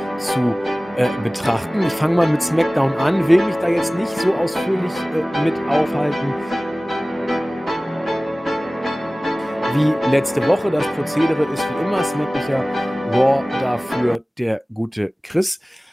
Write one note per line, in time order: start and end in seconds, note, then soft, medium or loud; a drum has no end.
0.00 0.57 E1 medium
0.00 4.52 E1 medium
0.00 0.57 E2 soft
0.00 1.27 G3 soft
0.00 1.44 G3 medium
0.00 1.27 B3 soft
0.00 1.44 D4 medium
0.00 1.44 G4 medium
0.00 1.44 B4 medium
0.08 0.20 E2 soft
0.27 0.39 E2 soft
0.27 0.35 D4 soft
0.27 0.35 G4 soft
0.27 0.36 B4 soft
0.27 0.36 G5 soft
0.47 0.59 E2 soft
0.65 1.35 E1 medium
0.65 1.35 E2 medium
0.65 0.78 E2 medium
0.65 0.75 D4 soft
0.65 0.75 G4 soft
0.65 0.74 B4 soft
0.65 0.74 G5 soft
0.65 taiko medium
0.86 0.98 E2 medium
1.04 1.17 E2 medium
1.04 1.13 D4 soft
1.04 1.13 G4 soft
1.04 1.12 B4 soft
1.04 1.12 G5 soft
1.25 1.37 E2 medium
1.43 2.13 E1 medium
1.43 2.13 E2 medium
1.43 1.56 E2 medium
1.43 7.67 E3 medium
1.43 4.56 A3 medium
1.43 4.52 C#4 soft
1.43 1.53 C#4 soft
1.43 7.67 E4 medium
1.43 1.53 E4 soft
1.43 1.51 A4 soft
1.43 4.56 A4 medium
1.43 4.56 C#5 medium
1.43 1.51 A5 soft
1.43 taiko medium
1.64 1.76 E3 medium
1.82 1.95 E2 medium
1.82 1.91 C#4 soft
1.82 1.91 E4 soft
1.82 1.90 A4 soft
1.82 1.90 A5 soft
2.03 2.14 E2 medium
2.21 2.91 E1 medium
2.21 2.91 E2 medium
2.21 2.34 E2 medium
2.21 2.30 C#4 soft
2.21 2.29 E4 soft
2.21 2.29 A4 soft
2.21 2.29 A5 soft
2.21 taiko medium
2.41 2.53 E2 medium
2.60 2.73 E2 medium
2.60 2.70 C#4 soft
2.60 2.70 E4 soft
2.60 2.68 A4 soft
2.60 2.68 A5 soft
2.80 2.92 E2 medium
2.99 3.69 E1 medium
2.99 3.12 E2 medium
2.99 3.69 E2 medium
2.99 3.09 C#4 soft
2.99 3.09 E4 soft
2.99 3.07 A4 soft
2.99 3.07 A5 soft
2.99 taiko medium
3.19 3.31 E2 medium
3.38 3.50 E2 medium
3.38 3.47 C#4 soft
3.38 3.47 E4 medium
3.38 3.46 A4 soft
3.38 3.46 A5 soft
3.58 3.70 E2 medium
3.77 4.47 E1 medium
3.77 3.89 E2 medium
3.77 4.47 E2 medium
3.77 3.86 C#4 soft
3.77 3.86 E4 soft
3.77 3.86 A4 soft
3.77 3.86 A5 soft
3.77 taiko low-mid medium
3.97 4.09 E2 medium
3.97 taiko low-mid medium
4.16 4.28 E2 medium
4.16 4.25 C#4 soft
4.16 4.25 E4 soft
4.16 4.26 A4 soft
4.16 4.26 A5 soft
4.16 taiko high medium
4.36 4.48 E2 medium
4.36 taiko low medium
4.55 10.75 E1 medium
4.55 5.25 E1 medium
4.55 4.67 E2 medium
4.55 5.25 E2 medium
4.55 7.63 G3 medium
4.55 7.64 B3 medium
4.55 4.64 B3 medium
4.55 4.65 E4 medium
4.55 7.68 G4 medium
4.55 7.68 B4 medium
4.55 4.64 B4 medium
4.55 4.64 G5 medium
4.55 taiko medium
4.75 4.87 E3 medium
4.95 5.07 E2 medium
4.95 5.04 B3 soft
4.95 5.04 E4 soft
4.95 5.03 B4 soft
4.95 5.03 G5 soft
5.14 5.26 E2 soft
5.33 6.03 E1 medium
5.33 5.45 E2 medium
5.33 6.02 E2 medium
5.33 5.43 B3 soft
5.33 5.42 E4 soft
5.33 5.42 B4 medium
5.33 5.42 G5 soft
5.33 taiko medium
5.53 5.65 E2 medium
5.73 5.84 E2 medium
5.73 5.81 B3 soft
5.73 5.81 E4 medium
5.73 5.81 B4 soft
5.73 5.81 G5 soft
5.92 6.04 E2 medium
6.11 6.81 E1 medium
6.11 6.23 E2 medium
6.11 6.80 E2 medium
6.11 6.19 B3 soft
6.11 6.19 E4 soft
6.11 6.20 B4 soft
6.11 6.20 G5 soft
6.11 taiko medium
6.31 6.43 E2 medium
6.50 6.63 E2 medium
6.50 6.58 B3 medium
6.50 6.58 E4 medium
6.50 6.59 B4 soft
6.50 6.59 G5 soft
6.70 6.82 E2 medium
6.90 7.58 E1 medium
6.90 7.58 E2 medium
6.90 7.02 E2 medium
6.90 6.98 B3 soft
6.90 6.98 E4 medium
6.90 6.98 B4 soft
6.90 6.98 G5 soft
6.90 taiko medium
7.09 7.21 E2 medium
7.28 7.40 E2 medium
7.28 7.36 B3 medium
7.28 7.36 E4 medium
7.28 7.36 B4 soft
7.28 7.36 G5 soft
7.48 7.60 E2 medium
7.67 8.37 E1 medium
7.67 7.79 E2 medium
7.67 8.36 E2 medium
7.67 10.76 E3 medium
7.67 10.75 A3 medium
7.67 10.79 C#4 medium
7.67 7.75 C#4 medium
7.67 7.75 E4 medium
7.67 10.76 E4 medium
7.67 7.76 A4 medium
7.67 10.80 A4 medium
7.67 10.80 C#5 medium
7.67 7.76 A5 medium
7.67 taiko medium
7.87 7.99 E3 medium
8.05 8.18 E2 medium
8.05 8.13 C#4 medium
8.05 8.13 E4 soft
8.05 8.15 A4 medium
8.05 8.15 A5 soft
8.26 8.38 E2 medium
8.45 9.14 E1 medium
8.45 8.57 E2 medium
8.45 9.14 E2 medium
8.45 8.53 C#4 medium
8.45 8.53 E4 soft
8.45 8.54 A4 medium
8.45 8.54 A5 medium
8.45 taiko medium
8.64 8.76 E2 medium
8.84 8.96 E2 medium
8.84 8.92 C#4 medium
8.84 8.92 E4 soft
8.84 8.93 A4 soft
8.84 8.93 A5 medium
9.04 9.16 E2 medium
9.23 9.92 E1 medium
9.23 9.35 E2 medium
9.23 9.92 E2 medium
9.23 9.32 C#4 medium
9.23 9.32 E4 medium
9.23 9.32 A4 soft
9.23 9.32 A5 medium
9.23 taiko medium
9.43 9.54 E2 soft
9.62 9.74 E2 medium
9.62 9.71 C#4 medium
9.62 9.71 E4 medium
9.62 9.72 A4 soft
9.62 9.72 A5 medium
9.81 9.93 E2 medium
10.01 10.70 E1 medium
10.01 10.13 E2 medium
10.01 10.70 E2 medium
10.01 10.09 C#4 soft
10.01 10.10 E4 soft
10.01 10.11 A4 medium
10.01 10.11 A5 medium
10.01 taiko medium
10.21 10.32 E2 medium
10.40 10.52 E2 medium
10.40 10.49 C#4 medium
10.40 10.49 E4 medium
10.40 10.50 A4 soft
10.40 10.50 A5 soft
10.59 10.71 E2 medium
10.79 14.15 E1 medium
10.79 11.48 E1 medium
10.79 10.91 E2 medium
10.79 11.48 E2 medium
10.79 13.91 G3 medium
10.79 13.74 G3 medium
10.79 13.74 B3 medium
10.79 13.91 D4 medium
10.79 10.87 D4 medium
10.79 10.87 G4 medium
10.79 13.91 B4 medium
10.79 10.89 B4 medium
10.79 13.91 D5 medium
10.79 10.89 G5 medium
10.79 taiko medium
10.98 11.10 E3 medium
11.18 11.30 E2 medium
11.18 11.26 D4 soft
11.18 11.26 G4 soft
11.18 11.27 B4 soft
11.18 11.28 G5 medium
11.38 11.49 E2 medium
11.57 12.26 E1 medium
11.57 11.69 E2 medium
11.57 12.26 E2 medium
11.57 11.66 D4 soft
11.57 11.65 G4 soft
11.57 11.66 B4 medium
11.57 11.66 G5 soft
11.57 taiko medium
11.77 11.88 E2 medium
11.96 12.08 E2 medium
11.96 12.04 D4 soft
11.96 12.04 G4 medium
11.96 12.05 B4 soft
11.96 12.05 G5 soft
12.16 12.27 E2 medium
12.34 13.04 E1 medium
12.34 13.04 E2 medium
12.34 12.47 E2 medium
12.34 12.42 D4 soft
12.34 12.42 G4 soft
12.34 12.43 B4 soft
12.34 12.43 G5 soft
12.34 taiko medium
12.55 12.67 E2 medium
12.73 12.86 E2 medium
12.73 12.82 D4 soft
12.73 12.81 G4 soft
12.73 12.83 B4 soft
12.73 12.83 G5 soft
12.94 13.05 E2 soft
13.12 13.82 E1 medium
13.12 13.82 E2 medium
13.12 13.25 E2 medium
13.12 13.21 D4 soft
13.12 13.21 G4 soft
13.12 13.21 B4 soft
13.12 13.20 G5 soft
13.12 taiko medium
13.33 13.45 E2 medium
13.52 13.64 E2 medium
13.52 13.60 D4 soft
13.52 13.60 G4 soft
13.52 13.60 B4 soft
13.52 13.60 G5 soft
13.72 13.83 E2 medium
13.90 14.15 E1 medium
13.90 14.15 E2 medium
13.90 14.03 E2 medium
13.90 14.15 E3 medium
13.90 14.15 A3 medium
13.90 13.98 C#4 soft
13.90 14.15 C#4 medium
13.90 13.98 E4 medium
13.90 14.15 E4 medium
13.90 14.15 A4 medium
13.90 13.99 A4 soft
13.90 14.15 C#5 medium
13.90 13.99 A5 soft
13.90 taiko medium
14.10 14.15 E3 soft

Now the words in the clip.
zu äh, betrachten. Ich fange mal mit SmackDown an, will mich da jetzt nicht so ausführlich äh, mit aufhalten wie letzte Woche. Das Prozedere ist wie immer Smacklicher Raw dafür der gute Chris.